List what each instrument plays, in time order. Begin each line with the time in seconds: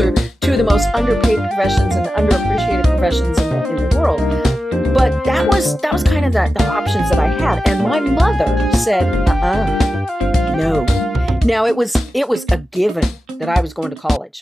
Already playing: tine electric piano G#3 D4 G4 C5, analog synth lead F4
0.03 clean electric guitar D4, closed hi-hat
0.16 analog synth bass A#2, muted clean electric guitar stroke, kick, snare, clap, tambourine
0.43 analog synth bass F2, tine electric piano G#3 D4 G4 C5, clean electric guitar C4, closed hi-hat
0.56 analog synth bass F#1, clean electric guitar A#3, closed hi-hat
0.70 analog synth bass G1, clean electric guitar D4, analog synth lead F5, kick, closed hi-hat
0.84 closed hi-hat
0.97 analog synth bass G1, clean electric guitar C4, analog synth lead D5, closed hi-hat
1.10 tine electric piano G3 D4 F4 A#4, muted clean electric guitar stroke, closed hi-hat
1.24 analog synth bass G2, clean electric guitar A#3, analog synth lead F5, kick, snare, clap, tambourine
1.37 analog synth bass G2, muted clean electric guitar stroke
1.51 analog synth lead G5, closed hi-hat
1.63 analog synth bass G1, tine electric piano G3 D4 F4 A#4, clean electric guitar G3, closed hi-hat
1.77 analog synth bass G2, kick, closed hi-hat
1.91 analog synth bass F2, clean electric guitar A#3, analog synth lead F5, closed hi-hat
2.04 analog synth lead D5, muted clean electric guitar stroke, closed hi-hat
2.17 analog synth bass D2, clean electric guitar A#3, closed hi-hat
2.30 tine electric piano G3 D4 F4 G4, clean electric guitar C4, analog synth lead G5, kick, snare, clap, tambourine
2.44 analog synth bass G1, closed hi-hat
2.58 analog synth bass A#1, analog synth lead F5, muted clean electric guitar stroke, open hi-hat
2.71 analog synth bass B1, clean electric guitar D4, closed hi-hat
2.84 analog synth bass C2, tine electric piano A#3 D4 D#4 C5, clean electric guitar D#4, analog synth lead D#5, kick, closed hi-hat
2.98 analog synth lead C5, closed hi-hat
3.10 analog synth bass C2, clean electric guitar C4, analog synth lead A#4, closed hi-hat
3.24 muted clean electric guitar stroke, closed hi-hat
3.37 analog synth bass C3, clean electric guitar D#4, analog synth lead D#5, kick, snare, clap, tambourine
3.51 analog synth bass C3, tine electric piano A#3 D4 D#4 C5, muted clean electric guitar stroke, closed hi-hat
3.65 analog synth lead C5, closed hi-hat
3.77 analog synth bass C2, clean electric guitar C4, closed hi-hat
3.91 analog synth bass D#2, clean electric guitar A#3, analog synth lead A#4, kick, closed hi-hat
4.04 closed hi-hat
4.18 analog synth bass C2, tine electric piano A#3 D4 D#4 D#5, muted clean electric guitar stroke, closed hi-hat
4.31 clean electric guitar D#4, closed hi-hat
4.45 analog synth bass C3, muted clean electric guitar stroke, kick, snare, clap, tambourine
4.71 analog synth bass F2, tine electric piano A#3 D4 D#4 G4, clean electric guitar C4, analog synth lead C5, closed hi-hat
4.85 analog synth bass C#2, clean electric guitar A#3, closed hi-hat
4.98 analog synth bass D2, clean electric guitar D4, kick, closed hi-hat
5.12 closed hi-hat
5.25 analog synth bass D2, clean electric guitar C4, closed hi-hat
5.39 tine electric piano G#3 D4 F4 C5, muted clean electric guitar stroke, closed hi-hat
5.52 analog synth bass D3, clean electric guitar D4, kick, snare, clap, tambourine
5.65 analog synth bass D3, muted clean electric guitar stroke, closed hi-hat
5.79 closed hi-hat
5.92 analog synth bass D2, tine electric piano G#3 D4 F4 C5, clean electric guitar C4, closed hi-hat
6.06 analog synth bass F2, kick, closed hi-hat
6.19 clean electric guitar C4
6.32 analog synth bass D2, muted clean electric guitar stroke, closed hi-hat
6.46 clean electric guitar A#3, closed hi-hat
6.59 analog synth bass D3, clean electric guitar G#3, tine electric piano G#3 D4 F4 A#4, analog synth lead F5, kick, snare, clap, tambourine
6.86 analog synth bass G2, analog synth lead G#5, muted clean electric guitar stroke, closed hi-hat
6.99 analog synth bass A1, clean electric guitar C4, closed hi-hat
7.12 analog synth bass A#1, tine electric piano G#3 D4 G4 C5, clean electric guitar D4, analog synth lead G5, kick, closed hi-hat
7.39 analog synth bass A#1, clean electric guitar C4, closed hi-hat
7.50 analog synth lead G5, muted clean electric guitar stroke, closed hi-hat
7.66 analog synth bass A#2, clean electric guitar D4, kick, snare, clap, tambourine
7.79 analog synth bass A#2, tine electric piano G#3 D4 G4 A#4, muted clean electric guitar stroke, closed hi-hat
7.86 analog synth lead F5
7.93 closed hi-hat
8.06 analog synth bass A#1, clean electric guitar C4, closed hi-hat
8.20 analog synth bass C2, clean electric guitar A#3, analog synth lead G#5, kick, closed hi-hat
8.33 closed hi-hat
8.46 analog synth bass A#1, tine electric piano G#3 D4 G4 C5, muted clean electric guitar stroke, closed hi-hat
8.57 clean electric guitar D4, analog synth lead G#5, closed hi-hat
8.73 analog synth bass A#2, muted clean electric guitar stroke, kick, snare, clap, tambourine
8.87 closed hi-hat
8.93 analog synth lead F5
9.00 analog synth bass F2, tine electric piano G#3 D4 G4 C5, clean electric guitar C4, closed hi-hat
9.13 analog synth bass F#1, clean electric guitar A#3, closed hi-hat
9.26 analog synth bass G1, clean electric guitar D4, analog synth lead G5, kick, closed hi-hat
9.53 analog synth bass G1, clean electric guitar C4, analog synth lead G5, closed hi-hat
9.67 tine electric piano G3 D4 F4 A#4, muted clean electric guitar stroke, closed hi-hat
9.80 analog synth bass G2, clean electric guitar D4, kick, snare, clap, tambourine
9.94 analog synth bass G2, muted clean electric guitar stroke
10.08 analog synth lead F5, closed hi-hat
10.20 analog synth bass G1, tine electric piano G3 D4 F4 C5, clean electric guitar C4, closed hi-hat
10.34 analog synth bass A#1, analog synth lead F5, kick, closed hi-hat
10.47 clean electric guitar C4, closed hi-hat
10.54 analog synth lead G5
10.61 analog synth bass G1, muted clean electric guitar stroke, closed hi-hat
10.72 clean electric guitar A#3, analog synth lead F5, closed hi-hat
10.88 analog synth bass G2, clean electric guitar G3, tine electric piano G3 D4 F4 A#4, analog synth lead F5, kick, snare, tambourine
11.01 high tom
11.15 analog synth bass C2, muted clean electric guitar stroke, mid tom
11.28 analog synth bass B1, clean electric guitar C4, floor tom
11.41 clean electric guitar D#4, kick, closed hi-hat
11.68 clean electric guitar C4, closed hi-hat
11.81 muted clean electric guitar stroke, closed hi-hat
11.95 clean electric guitar D#4, kick, snare, clap, tambourine
12.09 muted clean electric guitar stroke
12.22 closed hi-hat
12.35 clean electric guitar C4, closed hi-hat
12.48 clean electric guitar A#3, kick, closed hi-hat
12.75 muted clean electric guitar stroke, closed hi-hat
12.89 clean electric guitar D#4, closed hi-hat
13.02 muted clean electric guitar stroke, kick, snare, clap, tambourine
13.29 clean electric guitar C4, closed hi-hat
13.42 clean electric guitar A#3, closed hi-hat
13.56 clean electric guitar D#4, kick, closed hi-hat
13.69 closed hi-hat
13.82 clean electric guitar C4, closed hi-hat
13.96 muted clean electric guitar stroke, closed hi-hat
14.10 clean electric guitar D#4, kick, snare, clap, tambourine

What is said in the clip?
are two of the most underpaid professions and underappreciated professions in the in the world. But that was that was kind of the, the options that I had. And my mother said, uh-uh, no. Now it was it was a given that I was going to college.